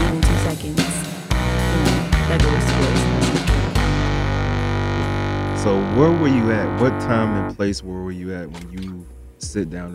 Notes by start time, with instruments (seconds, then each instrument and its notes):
0.23 picked electric bass G1, kick, open hi-hat
0.50 open hi-hat
0.77 snare, open hi-hat
1.04 open hi-hat
1.31 picked electric bass B1, kick, open hi-hat
1.59 open hi-hat
1.85 snare, open hi-hat
2.12 picked electric bass D#2, kick, open hi-hat
2.40 picked electric bass B1, kick, snare
2.68 snare
2.81 snare
2.95 snare
3.22 snare
3.35 snare
3.47 picked electric bass G1, kick, ride
3.75 picked electric bass G1, kick, ride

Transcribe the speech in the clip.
even two seconds, you know that goes towards the person I care about. I feel you. I feel you. So where were you at? What time and place where were you at when you sit down